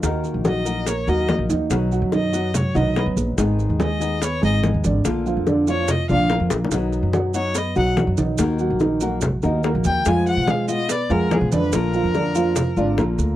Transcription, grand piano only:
\new Staff \with { instrumentName = "Grand piano" } { \time 4/4 \key ees \minor \tempo 4 = 144 <ees ees' ees''>4 <ges ges' ges''>4 <bes bes' bes''>8 <ges ges' ges''>4 <ees ees' ees''>8~ | <ees ees' ees''>8 <fis fis' fis''>8 <dis dis' dis''>8 <fis fis' fis''>4 <dis dis' dis''>8 <b b' b''>4 | <ees ees' ees''>4 <aes aes' aes''>4 <ces' ces'' ces'''>8 <aes aes' aes''>4 <d d''>8~ | <d d''>8 <f f' f''>8 <d d' d''>8 <f f' f''>4 <d d' d''>8 <bes bes' bes''>4 |
<dis dis' dis''>4 <fis fis' fis''>4 <b b' b''>8 <fis fis' fis''>4 <dis dis' dis''>8~ | <dis dis' dis''>8 <ges ges' ges''>8 <ees ees' ees''>8 <ges ges' ges''>4 <ees ees' ees''>8 <bes bes' bes''>4 | <f f' f''>4 <aes aes' aes''>4 <ces' ces'' ces'''>8 <aes aes' aes''>4 <d d' d''>8~ | <d d' d''>8 <f f' f''>8 <d d' d''>8 <f f' f''>4 <d d' d''>8 <bes bes' bes''>4 | }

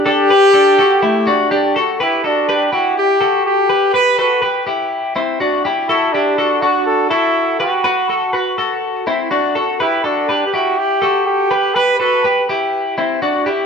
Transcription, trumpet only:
\new Staff \with { instrumentName = "Trumpet" } { \time 4/4 \key d \mixolydian \tempo 4 = 123 g'2. r4 | e'8 d'4 fis'8 g'4 g'4 | b'8 b'4 r2 r8 | e'8 d'4 fis'8 a'8 e'4 fis'8~ |
fis'4. r2 r8 | e'8 d'8.~ d'32 g'32 fis'8 g'4 g'4 | b'8 b'4 r2 r8 | }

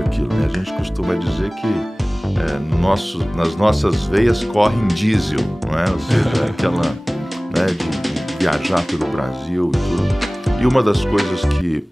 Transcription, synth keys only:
\new Staff \with { instrumentName = "Synth keys" } { \time 4/4 \key g \mixolydian \tempo 4 = 124 << { r2 r8 e''8 g''8 a''8 | r1 | r1 | r1 |
r1 | r1 | } \\ { <a d' e'>16 r16 <a d' e'>8 r16 <a d' e'>8 r16 <a d' e'>16 r16 <a d' e'>8 r16 <a d' e'>8 r16 | <g b f'>8 r16 <g b f'>8 r16 <g b f'>8 r8 <g b f'>8. r8. | <g b f'>8 r16 <g b f'>8 r16 <g b f'>8 r8 <g b f'>8. r8. | <f c' e'>8 r16 <f c' e'>8 r16 <f c' d'>8 r8 <f c' e'>8. r8. |
<f c' e'>8 r16 <f c' e'>8 r16 <f c' e'>8 r8 <f c' e'>8. r8. | <g b d' f'>8 r16 <g b d' f'>8 r16 <g b d' f'>8 r8 <g b d' f'>8. r8. | } >> }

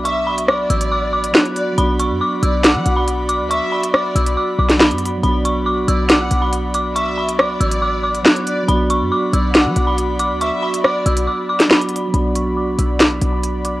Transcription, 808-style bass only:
\new Staff \with { instrumentName = "808-style bass" } { \clef bass \time 4/4 \key b \minor \tempo 4 = 139 b,,4. a,,4. r4 | b,,8. fis,16 r8 b,,8. fis16 b,,4~ b,,16 d,16~ | d,16 r4 r16 b,,8 r8 b,,8. fis,8. | b,,4. b,,4 b,,4.~ |
b,,4. a,,4. r4 | b,,8. fis,16 r8 b,,8. fis16 b,,4~ b,,16 d,16~ | d,16 r4 r16 b,,8 r2 | b,,4. b,,4 b,,4. | }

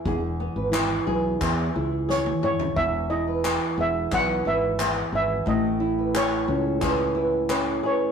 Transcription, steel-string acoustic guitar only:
\new Staff \with { instrumentName = "Steel-string acoustic guitar" } { \time 4/4 \key e \major \tempo 4 = 89 gis'16 r8 b'16 cis''8 b'16 r8. gis'8 r4 | r16 cis''16 r16 b'16 r8 gis'8 b'8 b'16 r16 gis'16 r16 b'16 r16 | r16 cis''16 r16 b'16 r8 a'8 b'8 b'16 r16 a'16 r16 b'16 r16 | }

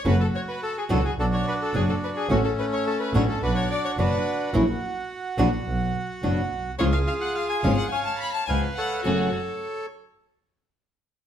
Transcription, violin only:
\new Staff \with { instrumentName = "Violin" } { \time 4/4 \key fis \minor \tempo 4 = 107 b'16 a'16 cis''16 b'16 a'16 gis'16 a'16 gis'16 a'16 cis''16 b'16 a'16 gis'16 a'16 b'16 gis'16 | fis'16 a'16 b'16 cis''16 a'16 b'16 cis''16 a'16 b'16 cis''16 d''16 cis''16 b'4 | r1 | cis''16 eis''16 eis''16 fis''16 eis''16 gis''16 eis''16 fis''16 gis''16 a''16 b''16 a''16 gis''8 fis''8 |
fis'8 r2. r8 | }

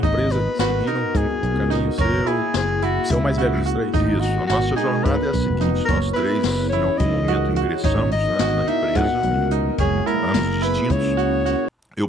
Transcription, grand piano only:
\new Staff \with { instrumentName = "Grand piano" } { \time 7/8 \key gis \minor \tempo 4 = 108 dis'4 fis'8 dis'4 r8 dis'8 | cis'8 e'4 e'4 fis'8 fis'8 | dis'4 fis'8 dis'4 r8 dis'8 | cis'8 e'4 e'4 fis'8 fis'8 |
dis'4 fis'8 dis'4 r8 dis'8 | cis'8 e'4 e'4 fis'8 fis'8 | }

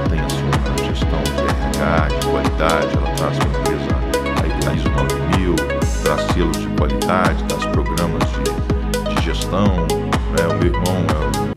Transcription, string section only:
\new Staff \with { instrumentName = "String section" } { \time 4/4 \key gis \minor \tempo 4 = 125 << { <cis b dis' e'>1~ | <cis b dis' e'>1~ | <cis b dis' e'>1 | b1~ |
b1 | cis'1 | } \\ { gis1~ | gis1~ | gis1 | gis1~ |
gis1~ | gis1 | } >> }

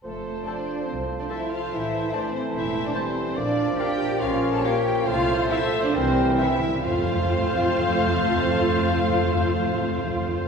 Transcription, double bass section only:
\new Staff \with { instrumentName = "Double bass section" } { \clef bass \time 4/4 \key f \major \tempo 4 = 140 f,,4 r4 c,4 r4 | a,,4 r4 e,,4 r4 | bes,,4 r4 bes,,4 r4 | c,4 r4 c,4 r4 |
f,1~ | f,1 | }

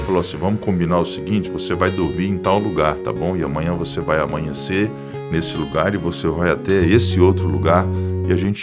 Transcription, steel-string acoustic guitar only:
\new Staff \with { instrumentName = "Steel-string acoustic guitar" } { \time 6/8 \key fis \major \tempo 4. = 71 << { ais'8 fis'8 ais'8 cis'8 ais'8 cis'8 | gis'16 ais'16 fis'8 gis'16 ais'16 cis'8 ais'8 cis'8 | gis'8 eis'8 gis'8 cis'8 gis'8 cis'8 | gis'8 dis'16 eis'16 gis'8 cis'8 gis'8 b16 cis'16 |
ais'8 fis'8 ais'8 cis'8 ais'8 cis'8 | } \\ { fis,4. fis4. | fis,4. fis4. | cis4. gis4. | cis4. gis4. |
fis,4. fis4. | } >> }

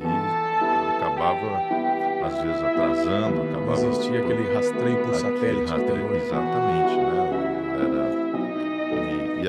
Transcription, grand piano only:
\new Staff \with { instrumentName = "Grand piano" } { \time 3/4 \key e \minor \tempo 4 = 58 e,8 <g b e'>4 <g b e'>4 <g b e'>8 | dis,8 <a b fis'>4 <a b fis'>4 <a b fis'>8 | e,8 <g b e'>8 a,,8 <a c' e'>8 b,,8 <fis b a'>8 | }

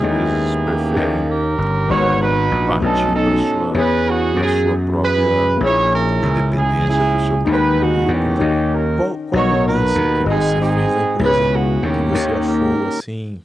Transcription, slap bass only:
\new Staff \with { instrumentName = "Slap bass" } { \clef bass \time 6/8 \key gis \minor \tempo 4. = 65 dis,4. dis,4 g,,8 | gis,,4 ais,,8 b,,4 r8 | e,4 fis,2 | ais,,4 cis,2 |
dis,4 e,8 dis,4 r8 | b,,4 dis,8 gis,,4 r8 | cis,4 dis,8 dis,4 r8 | }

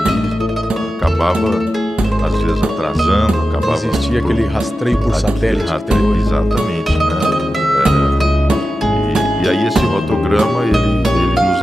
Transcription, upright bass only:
\new Staff \with { instrumentName = "Upright bass" } { \clef bass \time 6/8 \key cis \minor \tempo 4. = 62 a,,4. e,4. | gis,,4. dis,4. | cis,4. gis,,4. | gis,,4. dis,4. |
cis,4. gis,,4. | dis,4. ais,,4. | }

